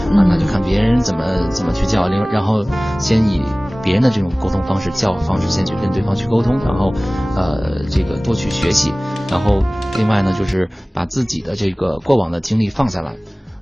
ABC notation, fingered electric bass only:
X:1
M:4/4
L:1/16
Q:"Swing 16ths" 1/4=91
K:Dphr
V:1 name="Fingered electric bass" clef=bass
=E,,,4 G,,,2 z2 A,,, z A,,,2 z4 | D,,4 C,,2 z4 C,,2 z3 E,, | F,,4 _A,,2 z2 B,,,2 B,,, C,, B,,,2 D,,2 | E,,4 D,,2 z4 C,,2 z3 B,,, |]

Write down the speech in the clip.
啊，那就看别人怎么怎么去叫，另然后先以。别人的这种沟通方式、叫方式，先去跟对方去沟通，然后，呃，这个多去学习，然后另外呢，就是把自己的这个过往的经历放下来。